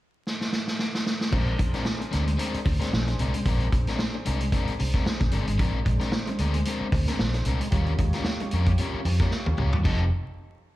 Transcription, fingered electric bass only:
1.33 A#1
1.59 A#1
2.14 D2
2.54 muted fingered electric bass stroke
2.66 D2
2.93 A#1
3.20 C2
3.46 A#1
3.72 A#1
4.27 C2
4.69 muted fingered electric bass stroke
4.80 C2
5.21 A#1
5.33 G1
5.47 G#1
5.59 A#1
5.86 A#1
6.39 D2
6.81 muted fingered electric bass stroke
6.92 D2
7.20 A#1
7.46 C2
7.72 D#2
7.98 D#2
8.53 F2
8.94 muted fingered electric bass stroke
9.05 F2
9.47 D#2
9.58 C#2
9.73 D#2
9.85 F1

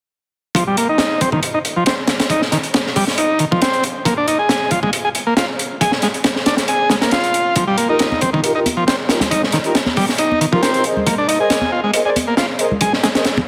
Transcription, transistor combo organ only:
0.55 F3
0.67 G3
0.77 A#3
0.89 D#4
1.21 C4
1.33 D#3
1.54 D#4
1.76 F3
1.87 C4
2.31 D#4
2.52 D#3
2.96 G3
3.18 D#4
3.40 D#3
3.51 F3
3.62 C4
4.05 A#3
4.17 D4
4.28 D#4
4.39 G#4
4.71 F4
4.83 G#3
5.05 G#4
5.27 A#3
5.37 F4
5.81 G#4
6.03 G#3
6.47 D4
6.69 G#4
6.91 G#3
7.02 A#3
7.12 F4
7.56 F3
7.67 G3
7.77 A#3
7.89 D#4
8.21 C4
8.33 D#3
8.55 D#4
8.77 F3
8.87 C4
9.31 D#4
9.53 D#3
9.97 G3
10.19 D#4
10.41 D#3
10.52 F3
10.62 C4
11.07 A#3
11.18 D4
11.28 D#4
11.40 G#4
11.72 F4
11.84 G#3
12.05 G#4
12.27 A#3
12.38 F4
12.81 G#4
13.03 G#3

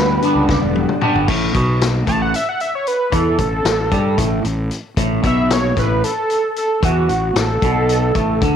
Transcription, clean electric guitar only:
Already playing: G2 D3 G3 B3 D4
0.22 G2 D3 G3 B3 D4
1.01 G2 D3 G3 B3 D4
1.28 A2
1.54 B2
2.07 A2
3.12 E3
3.39 A2
3.65 A2
3.92 G3
4.18 A2
4.45 A2
4.98 A2
5.23 B2
5.77 A2
6.83 E3
7.09 A2
7.35 A2
7.63 B2
8.15 A2
8.42 D3

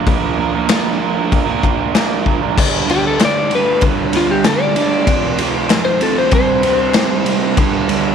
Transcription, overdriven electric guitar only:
0.04 A#2 F3 A#3 D4 F4 A#4
0.36 A#3 D4 F4 A#4
0.52 A#3 D4 F4 A#4
0.66 A#2 F3 A#3 D4 F4 A#4
0.98 A#3 D4 F4 A#4
1.15 A#3 D4 F4 A#4
1.45 A#3 D4 F4 A#4
1.61 A#3 D4 F4 A#4
1.93 A#2 F3 A#3 D4 F4 A#4
2.24 A#3 D4 F4 A#4
2.40 A#3 D4 F4 A#4
2.56 G2 D3 G3
2.87 G2 D3 G3
3.17 G2 D3 G3
3.50 G2 D3 G3
3.81 G2 D3 G3
4.13 G2 D3 G3
4.45 G2 D3 G3
4.76 G2 D3 G3
5.07 F2 C3 F3
5.38 F2 C3 F3
5.69 F2 C3 F3
6.00 F2 C3 F3
6.32 C3 G3 C4
6.63 C3 G3 C4
6.95 C3 G3 C4
7.25 C3 G3 C4
7.56 G2 D3 G3
7.88 G2 D3 G3

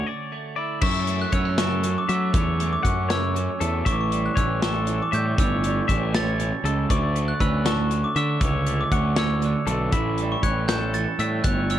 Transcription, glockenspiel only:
0.83 C#6
1.22 F#6
1.35 E6
1.59 C#6
1.98 D6
2.11 E6
2.73 D6
2.87 C#6
3.11 E6
3.87 C#6
3.92 D6
4.01 C#6
4.26 F#6
4.38 E6
4.63 C#6
5.02 D6
5.14 G6
5.40 E6
6.15 A6
6.90 C#6
7.28 F#6
7.41 E6
7.66 C#6
8.04 D6
8.17 E6
8.81 D6
8.94 C#6
9.19 E6
9.93 B5
10.32 C#6
10.43 F#6
10.68 G6
10.94 A6
11.19 E6
11.44 F#6
11.71 E6

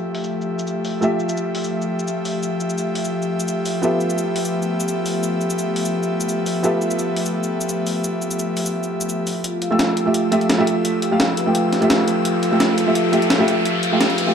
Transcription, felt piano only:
Already playing: A3 F4 G4 E5
1.01 A3 F4 G4 E5
3.82 B3 F4 G4 A4 E5
6.63 B3 F4 G4 A4 E5
9.71 A3 F4 G4 E6
10.06 A3 F4 G4 E5
10.31 A3 F4 G4 E5
10.58 A3 F4 G4 E5
11.11 A3 F4 G4 F5
11.46 A3 F4 G4 G5
11.80 A3 F4 G4 E5
12.51 A3 F4 G4 E6
12.87 A3 F4 G4 E5
13.12 A3 F4 G4 E5
13.38 A3 F4 G4 E5
13.92 A3 F4 G4 F5
14.27 A3 F4 G4 G5

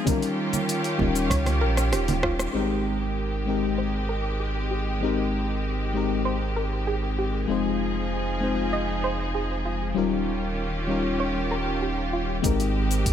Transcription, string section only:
0.07 D#3 C#4 F4 G4
2.54 G#3 C4 G4
7.49 F3 D#4 G#4
9.96 D#3 C#4 F4 G4
12.43 G#3 C4 G4

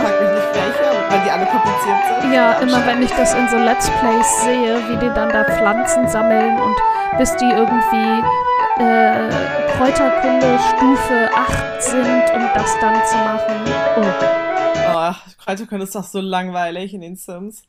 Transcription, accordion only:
0.00 D4
0.55 C#4
0.76 D4
0.92 E4
1.09 G4
1.39 F#4
1.48 A4
1.66 B4
1.81 F#4
1.86 G4
2.06 F#4
2.20 E4
2.56 D4
2.75 C#4
3.12 E4
3.29 G4
3.83 A4
4.08 A4
4.32 A4
4.95 C#4
5.30 C#4
5.47 E4
5.76 F#4
5.81 E4
6.01 E4
6.31 F#4
6.38 G4
6.56 B4
6.76 A4
6.93 G4
7.12 E4
7.30 F#4
7.68 A4
7.86 G4
8.05 A4
8.23 B4
8.43 B4
8.59 A4
8.78 F#4
9.15 D4
9.32 C#4
9.50 D4
9.68 C#4
9.87 E4
10.11 F#4 G4
10.25 E4
10.42 G4
10.62 A4
10.78 B4
10.95 A4
11.31 C#5
11.48 C#4
11.86 C#4
12.03 E4
12.34 F#4
12.41 G4
12.52 B4
12.59 A4
13.65 C#4
13.84 D4
14.02 C#4
14.20 E4
14.49 F#4
14.58 E4
14.76 E4

